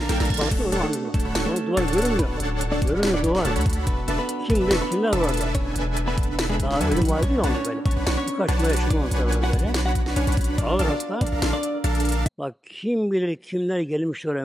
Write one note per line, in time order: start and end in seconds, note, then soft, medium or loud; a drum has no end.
0.00 1.10 F4 medium
0.00 0.36 A#4 medium
0.00 reverse cymbal medium
0.09 0.18 A#1 loud
0.09 0.42 A3 medium
0.09 0.18 D4 loud
0.09 0.57 D4 medium
0.09 0.18 A4 medium
0.09 0.42 A4 loud
0.09 0.18 A#4 medium
0.09 0.18 F5 medium
0.09 0.18 G5 loud
0.09 snare medium
0.09 closed hi-hat medium
0.20 0.28 A#1 loud
0.20 0.28 D4 medium
0.20 0.28 A4 medium
0.20 0.28 A#4 medium
0.20 0.28 F5 medium
0.20 0.28 A#5 loud
0.20 snare medium
0.20 closed hi-hat soft
0.25 closed hi-hat medium
0.30 0.49 A#1 medium
0.30 0.49 D4 loud
0.30 0.49 A4 medium
0.30 1.66 A4 medium
0.30 0.49 A#4 medium
0.30 0.49 F5 medium
0.30 0.49 A#5 loud
0.30 kick loud
0.30 closed hi-hat medium
0.34 closed hi-hat medium
0.37 0.57 D5 medium
0.37 snare medium
0.37 closed hi-hat medium
0.51 0.70 D1 loud
0.51 0.76 A3 medium
0.51 0.72 C#4 medium
0.51 0.63 D4 medium
0.51 0.63 A4 medium
0.51 0.76 A4 loud
0.51 0.63 C#5 medium
0.51 0.63 F#5 medium
0.51 0.63 A5 medium
0.51 kick loud
0.51 closed hi-hat medium
0.51 crash medium
0.72 0.82 D1 loud
0.72 0.89 C#4 medium
0.72 0.84 D4 medium
0.72 0.84 A4 medium
0.72 0.84 C#5 medium
0.72 0.84 F#5 medium
0.72 0.84 A5 loud
0.72 closed hi-hat medium
0.83 1.07 A3 medium
0.83 1.20 D4 loud
0.83 1.07 A4 medium
0.93 closed hi-hat medium
1.04 1.35 F#4 medium
1.14 1.23 D1 loud
1.14 1.38 A3 medium
1.14 1.45 C#4 medium
1.14 1.22 D4 medium
1.14 1.22 A4 medium
1.14 1.39 A4 medium
1.14 1.22 C#5 medium
1.14 1.22 F#5 medium
1.14 1.22 A5 medium
1.14 kick loud
1.14 closed hi-hat soft
1.20 closed hi-hat medium
1.25 1.33 D1 loud
1.25 1.33 D4 medium
1.25 1.33 A4 medium
1.25 1.33 C#5 medium
1.25 1.33 F#5 medium
1.25 1.33 B5 medium
1.35 1.45 D1 loud
1.35 1.47 D4 medium
1.35 1.77 F#4 medium
1.35 1.47 A4 medium
1.35 1.47 C#5 medium
1.35 1.47 F#5 medium
1.35 1.47 C#6 medium
1.35 snare loud
1.35 closed hi-hat medium
1.46 1.70 A3 medium
1.46 2.19 C#4 loud
1.46 1.70 A4 loud
1.56 closed hi-hat medium
1.67 1.98 A4 loud
1.77 2.17 D1 loud
1.77 2.17 D4 loud
1.77 2.08 F#4 medium
1.77 2.17 A4 medium
1.77 2.17 C#5 loud
1.77 2.17 F#5 medium
1.77 2.17 A5 loud
1.77 closed hi-hat medium
1.88 closed hi-hat medium
1.93 closed hi-hat medium
1.98 3.34 A4 loud
1.98 closed hi-hat soft
2.02 closed hi-hat medium
2.05 2.71 F#4 loud
2.05 closed hi-hat medium
2.19 2.38 D1 medium
2.19 2.35 B3 medium
2.19 2.35 B4 medium
2.19 2.38 F#5 medium
2.19 kick loud
2.19 closed hi-hat medium
2.40 2.80 D1 loud
2.40 2.57 C#4 medium
2.40 2.80 D4 medium
2.40 2.80 A4 medium
2.40 2.80 C#5 medium
2.40 2.80 F#5 medium
2.40 2.80 A5 loud
2.40 closed hi-hat medium
2.51 2.88 D4 loud
2.61 closed hi-hat medium
2.72 3.04 D4 medium
2.72 3.03 F#4 medium
2.72 3.04 D5 loud
2.82 2.91 D1 loud
2.82 3.13 C#4 medium
2.82 2.91 D4 loud
2.82 2.91 C#5 medium
2.82 kick loud
2.82 closed hi-hat medium
2.87 closed hi-hat medium
2.93 3.43 D1 loud
2.93 3.43 D4 medium
2.93 3.43 A4 medium
2.93 3.43 C#5 medium
2.93 3.43 F#5 medium
2.93 3.43 B5 loud
3.03 3.45 F#4 medium
3.03 snare loud
3.03 closed hi-hat medium
3.14 4.25 C#4 loud
3.14 3.38 D4 medium
3.14 3.38 D5 loud
3.24 kick medium
3.24 closed hi-hat medium
3.35 3.65 A4 loud
3.35 snare soft
3.45 3.57 D1 loud
3.45 3.78 A3 medium
3.45 3.53 D4 medium
3.45 3.76 F#4 medium
3.45 3.53 A4 medium
3.45 3.78 A4 loud
3.45 3.53 C#5 medium
3.45 3.53 F#5 medium
3.45 3.53 A5 loud
3.45 closed hi-hat medium
3.56 3.64 D2 loud
3.56 3.63 D4 medium
3.56 3.63 A4 medium
3.56 3.63 C#5 medium
3.56 3.63 F#5 medium
3.56 3.63 B5 loud
3.56 closed hi-hat medium
3.61 closed hi-hat medium
3.66 3.85 D2 medium
3.66 3.84 D4 loud
3.66 5.02 A4 loud
3.66 3.84 F#5 medium
3.66 kick loud
3.66 closed hi-hat medium
3.70 closed hi-hat medium
3.73 6.20 F#4 loud
3.73 closed hi-hat medium
3.87 4.06 E1 loud
3.87 4.11 B3 medium
3.87 4.07 B3 medium
3.87 3.99 D4 medium
3.87 3.99 A4 medium
3.87 3.99 B4 medium
3.87 4.11 B4 loud
3.87 3.99 E5 medium
3.87 3.99 A5 medium
3.87 kick loud
3.87 closed hi-hat medium
4.08 4.18 E1 loud
4.08 4.49 B3 medium
4.08 4.20 D4 medium
4.08 4.20 A4 medium
4.08 4.20 B4 medium
4.08 4.20 E5 medium
4.08 4.20 A5 loud
4.08 closed hi-hat medium
4.19 4.43 B3 medium
4.19 5.86 D4 loud
4.19 4.43 B4 medium
4.29 closed hi-hat medium
4.40 4.70 E4 medium
4.50 4.59 E1 loud
4.50 4.74 B3 medium
4.50 4.81 B3 medium
4.50 4.58 D4 medium
4.50 4.58 A4 medium
4.50 4.58 B4 medium
4.50 4.74 B4 medium
4.50 4.58 E5 medium
4.50 4.58 A5 medium
4.50 kick loud
4.50 closed hi-hat soft
4.55 closed hi-hat medium
4.61 4.69 E1 loud
4.61 4.68 D4 medium
4.61 4.68 A4 medium
4.61 4.68 B4 medium
4.61 4.68 E5 medium
4.61 4.68 B5 medium
4.71 4.81 E1 loud
4.71 4.83 D4 medium
4.71 5.12 E4 medium
4.71 4.83 A4 medium
4.71 4.83 B4 medium
4.71 4.83 E5 medium
4.71 4.83 C#6 medium
4.71 snare loud
4.71 closed hi-hat medium
4.82 5.06 B3 medium
4.82 5.54 B3 loud
4.82 5.06 B4 medium
4.92 closed hi-hat medium
5.03 5.33 A4 loud
5.13 5.53 E1 loud
5.13 5.52 D4 loud
5.13 5.44 E4 medium
5.13 5.52 A4 loud
5.13 5.52 B4 loud
5.13 5.52 E5 medium
5.13 5.52 A5 loud
5.13 closed hi-hat medium
5.24 closed hi-hat soft
5.29 closed hi-hat medium
5.34 6.70 A4 loud
5.34 closed hi-hat soft
5.37 closed hi-hat medium
5.41 6.07 E4 loud
5.41 closed hi-hat medium
5.55 5.74 E1 loud
5.55 5.75 B3 medium
5.55 5.71 C#4 medium
5.55 5.73 D4 medium
5.55 5.73 A4 medium
5.55 5.73 B4 medium
5.55 5.71 C#5 medium
5.55 5.73 E5 medium
5.55 5.73 G#5 loud
5.55 kick loud
5.55 closed hi-hat medium
5.76 6.16 E1 loud
5.76 6.17 B3 medium
5.76 6.15 D4 medium
5.76 6.15 A4 medium
5.76 6.15 B4 medium
5.76 6.15 E5 medium
5.76 6.15 G#5 loud
5.76 closed hi-hat medium
5.87 7.12 D4 loud
5.97 closed hi-hat medium
6.08 6.40 B3 medium
6.08 6.38 E4 medium
6.08 6.40 B4 medium
6.18 6.26 E1 loud
6.18 6.49 B3 medium
6.18 6.27 D4 loud
6.18 6.27 A4 medium
6.18 6.27 B4 medium
6.18 6.27 E5 medium
6.18 6.27 A5 loud
6.18 kick loud
6.18 closed hi-hat soft
6.23 closed hi-hat medium
6.29 6.82 E1 loud
6.29 6.79 D4 medium
6.29 6.79 A4 medium
6.29 6.79 B4 medium
6.29 6.79 E5 medium
6.29 6.79 B5 loud
6.39 6.80 E4 medium
6.39 snare loud
6.39 closed hi-hat medium
6.50 6.74 G#3 medium
6.50 7.22 B3 loud
6.50 6.74 G#4 loud
6.60 kick medium
6.60 closed hi-hat medium
6.71 8.90 A4 loud
6.71 snare soft
6.81 6.89 E2 loud
6.81 7.13 F#3 medium
6.81 6.89 D4 loud
6.81 9.42 E4 medium
6.81 7.13 F#4 loud
6.81 6.89 A4 medium
6.81 6.89 B4 medium
6.81 6.89 E5 medium
6.81 6.89 G#5 loud
6.81 closed hi-hat medium
6.92 7.00 E1 loud
6.92 6.99 D4 loud
6.92 6.99 A4 medium
6.92 6.99 B4 medium
6.92 6.99 E5 medium
6.92 6.99 B5 loud
6.92 closed hi-hat soft
6.97 closed hi-hat medium
7.02 7.21 B1 loud
7.02 7.20 D4 loud
7.02 8.38 F#4 loud
7.02 7.20 C#5 medium
7.02 kick loud
7.02 closed hi-hat soft
7.05 closed hi-hat medium
7.09 closed hi-hat medium
7.13 7.61 D4 loud
7.23 7.42 B1 medium
7.23 7.43 B3 medium
7.23 7.47 C#4 medium
7.23 7.35 C#5 medium
7.23 7.47 C#5 loud
7.23 7.35 A5 medium
7.23 kick loud
7.23 closed hi-hat medium
7.44 7.54 B1 loud
7.44 7.85 B3 medium
7.44 7.56 D4 medium
7.44 7.56 B4 medium
7.44 7.56 C#5 medium
7.44 7.56 F#5 medium
7.44 7.56 A5 loud
7.44 closed hi-hat medium
7.54 7.79 C#4 medium
7.54 7.82 C#4 loud
7.54 7.79 C#5 medium
7.65 closed hi-hat medium
7.75 8.06 D4 medium
7.85 7.94 B1 loud
7.85 8.17 B3 medium
7.85 8.10 C#4 medium
7.85 7.94 D4 medium
7.85 7.94 B4 medium
7.85 7.94 C#5 medium
7.85 8.10 C#5 medium
7.85 7.94 F#5 medium
7.85 7.94 A5 medium
7.85 kick loud
7.85 closed hi-hat soft
7.91 closed hi-hat medium
7.96 8.04 B1 medium
7.96 8.04 D4 medium
7.96 8.04 B4 medium
7.96 8.04 C#5 medium
7.96 8.04 F#5 medium
7.96 8.04 B5 medium
8.06 8.16 B1 loud
8.06 8.19 D4 medium
8.06 8.48 D4 medium
8.06 8.19 B4 medium
8.06 8.19 C#5 medium
8.06 8.19 F#5 medium
8.06 8.19 C#6 medium
8.06 snare loud
8.06 closed hi-hat medium
8.17 8.90 B3 loud
8.17 8.42 C#4 medium
8.17 8.41 C#5 loud
8.28 closed hi-hat medium
8.38 8.69 F#4 loud
8.48 8.88 B1 loud
8.48 8.80 D4 medium
8.48 8.88 D4 loud
8.48 8.88 B4 medium
8.48 8.88 C#5 medium
8.48 8.88 F#5 medium
8.48 8.88 A5 loud
8.48 closed hi-hat medium
8.59 closed hi-hat soft
8.64 closed hi-hat medium
8.69 10.06 F#4 loud
8.69 closed hi-hat soft
8.73 closed hi-hat medium
8.76 9.28 D4 loud
8.76 closed hi-hat medium
8.90 9.09 B1 loud
8.90 9.11 B3 medium
8.90 9.07 D4 medium
8.90 9.09 D4 medium
8.90 9.07 D5 medium
8.90 kick loud
8.90 closed hi-hat medium
9.11 9.51 B1 loud
9.11 9.53 B3 medium
9.11 9.51 D4 medium
9.11 9.51 B4 medium
9.11 9.51 C#5 medium
9.11 9.51 F#5 medium
9.11 9.51 G#5 loud
9.11 closed hi-hat medium
9.22 9.49 C#4 loud
9.32 closed hi-hat medium
9.43 9.74 D4 medium
9.43 9.75 F#4 medium
9.43 9.75 F#5 medium
9.53 9.62 B1 loud
9.53 9.85 B3 medium
9.53 9.63 D4 loud
9.53 9.63 B4 medium
9.53 9.63 C#5 loud
9.53 kick loud
9.53 closed hi-hat soft
9.59 closed hi-hat medium
9.64 10.14 B1 loud
9.64 10.14 D4 medium
9.64 10.14 B4 medium
9.64 10.14 C#5 medium
9.64 10.14 F#5 medium
9.64 10.14 B5 loud
9.74 10.16 D4 medium
9.74 snare loud
9.74 closed hi-hat medium
9.85 11.80 B3 loud
9.85 10.09 F#4 medium
9.85 10.09 F#5 loud
9.95 kick medium
9.95 closed hi-hat medium
10.06 10.37 F#4 loud
10.06 snare soft
10.16 10.25 B1 loud
10.16 10.49 C#4 medium
10.16 10.25 D4 loud
10.16 10.48 D4 medium
10.16 10.25 B4 medium
10.16 10.25 C#5 medium
10.16 10.49 C#5 loud
10.16 10.25 F#5 medium
10.16 10.25 G#5 loud
10.16 closed hi-hat medium
10.27 10.35 B1 loud
10.27 10.35 D4 loud
10.27 10.35 B4 medium
10.27 10.35 C#5 medium
10.27 10.35 F#5 medium
10.27 10.35 B5 loud
10.27 closed hi-hat soft
10.32 closed hi-hat medium
10.37 10.56 B1 medium
10.37 10.56 D4 loud
10.37 10.96 F#4 loud
10.37 10.56 B4 medium
10.37 10.56 C#5 medium
10.37 10.56 B5 loud
10.37 kick loud
10.37 closed hi-hat medium
10.41 closed hi-hat medium
10.44 10.58 D4 loud
10.44 closed hi-hat medium
10.58 10.77 A#1 loud
10.58 10.83 D4 medium
10.58 10.79 D4 medium
10.58 10.70 D4 medium
10.58 10.70 A4 medium
10.58 10.70 A#4 medium
10.58 10.83 D5 loud
10.58 10.70 F5 medium
10.58 10.70 A5 medium
10.58 kick loud
10.58 closed hi-hat medium
10.79 10.89 A#1 loud
10.79 11.21 D4 medium
10.79 10.91 D4 medium
10.79 10.91 A4 medium
10.79 10.91 A#4 medium
10.79 10.91 F5 medium
10.79 10.91 A5 loud
10.79 closed hi-hat medium
10.90 11.14 D4 medium
10.90 12.29 F4 loud
10.90 11.14 D5 loud
11.00 closed hi-hat medium
11.11 11.42 A4 medium
11.21 11.30 A#1 loud
11.21 11.53 D4 medium
11.21 11.46 D4 medium
11.21 11.29 D4 medium
11.21 11.29 A4 medium
11.21 11.29 A#4 medium
11.21 11.46 D5 medium
11.21 11.29 F5 medium
11.21 11.29 A5 medium
11.21 kick loud
11.21 closed hi-hat medium
11.27 closed hi-hat medium
11.32 11.40 A#1 loud
11.32 11.40 D4 medium
11.32 11.40 A4 medium
11.32 11.40 A#4 medium
11.32 11.40 F5 medium
11.32 11.40 A#5 medium
11.42 11.52 A#1 loud
11.42 11.54 D4 medium
11.42 11.54 A4 medium
11.42 11.80 A4 medium
11.42 11.54 A#4 medium
11.42 11.54 F5 medium
11.42 11.54 C6 medium
11.42 snare loud
11.42 closed hi-hat medium
11.53 11.77 D4 medium
11.53 12.29 D4 loud
11.53 11.77 D5 loud
11.63 closed hi-hat medium
11.74 11.90 A#4 loud
11.84 12.24 A#1 loud
11.84 12.24 D4 loud
11.84 12.24 A4 medium
11.84 12.11 A4 medium
11.84 12.24 A#4 medium
11.84 12.24 F5 medium
11.84 12.24 A5 loud
11.84 closed hi-hat medium
11.95 closed hi-hat soft
12.00 closed hi-hat medium
12.05 12.22 A#4 loud
12.05 closed hi-hat medium
12.09 closed hi-hat medium
12.12 12.29 A4 loud
12.12 closed hi-hat medium